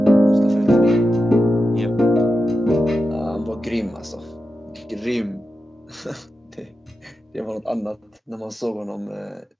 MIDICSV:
0, 0, Header, 1, 2, 480
1, 0, Start_track
1, 0, Key_signature, -3, "major"
1, 0, Tempo, 628931
1, 518, Time_signature, 3, 2, 24, 8
1, 1007, Tempo, 668896
1, 1487, Tempo, 714286
1, 5644, End_track
2, 0, Start_track
2, 0, Title_t, "Felt piano"
2, 0, Program_c, 0, 0
2, 0, Control_c, 0, 64, 127
2, 0, Note_on_c, 0, 32, 48
2, 0, Note_on_c, 0, 44, 47
2, 0, Note_on_c, 0, 56, 51
2, 0, Note_on_c, 0, 60, 48
2, 0, Note_on_c, 0, 63, 44
2, 0, Note_on_c, 0, 72, 55
2, 47, Note_on_c, 0, 74, 61
2, 48, Note_off_c, 0, 60, 0
2, 48, Note_on_c, 0, 60, 50
2, 49, Note_off_c, 0, 56, 0
2, 49, Note_on_c, 0, 56, 56
2, 50, Note_off_c, 0, 63, 0
2, 50, Note_on_c, 0, 63, 50
2, 354, Note_off_c, 0, 60, 0
2, 354, Note_off_c, 0, 74, 0
2, 355, Note_off_c, 0, 56, 0
2, 355, Note_off_c, 0, 63, 0
2, 486, Note_off_c, 0, 44, 0
2, 487, Note_off_c, 0, 32, 0
2, 518, Note_on_c, 0, 58, 53
2, 519, Note_on_c, 0, 62, 52
2, 520, Note_on_c, 0, 65, 57
2, 522, Note_off_c, 0, 72, 0
2, 522, Note_on_c, 0, 72, 59
2, 524, Note_on_c, 0, 34, 48
2, 524, Note_on_c, 0, 46, 47
2, 528, Control_c, 0, 64, 0
2, 643, Control_c, 0, 64, 127
2, 835, Note_off_c, 0, 58, 0
2, 836, Note_off_c, 0, 62, 0
2, 836, Note_off_c, 0, 65, 0
2, 837, Note_off_c, 0, 72, 0
2, 999, Note_on_c, 0, 62, 42
2, 1002, Note_on_c, 0, 58, 46
2, 1003, Note_on_c, 0, 65, 40
2, 1006, Note_on_c, 0, 68, 52
2, 1314, Note_off_c, 0, 62, 0
2, 1315, Note_off_c, 0, 58, 0
2, 1316, Note_off_c, 0, 65, 0
2, 1317, Note_off_c, 0, 68, 0
2, 1485, Note_on_c, 0, 58, 48
2, 1486, Note_on_c, 0, 62, 41
2, 1488, Note_on_c, 0, 77, 43
2, 1489, Note_on_c, 0, 65, 45
2, 1490, Note_on_c, 0, 72, 53
2, 1595, Note_off_c, 0, 77, 0
2, 1601, Note_on_c, 0, 75, 38
2, 1792, Note_off_c, 0, 58, 0
2, 1792, Note_off_c, 0, 62, 0
2, 1793, Note_off_c, 0, 65, 0
2, 1794, Note_off_c, 0, 72, 0
2, 1933, Note_off_c, 0, 75, 0
2, 1934, Note_off_c, 0, 34, 0
2, 1934, Note_off_c, 0, 46, 0
2, 1941, Note_on_c, 0, 58, 46
2, 1950, Note_on_c, 0, 63, 42
2, 1954, Note_on_c, 0, 39, 45
2, 1959, Note_on_c, 0, 67, 40
2, 1968, Control_c, 0, 64, 0
2, 1970, Note_on_c, 0, 74, 49
2, 2063, Control_c, 0, 64, 127
2, 4721, Note_off_c, 0, 58, 0
2, 4730, Note_off_c, 0, 63, 0
2, 4734, Note_off_c, 0, 39, 0
2, 4739, Note_off_c, 0, 67, 0
2, 4749, Note_off_c, 0, 74, 0
2, 5644, End_track
0, 0, End_of_file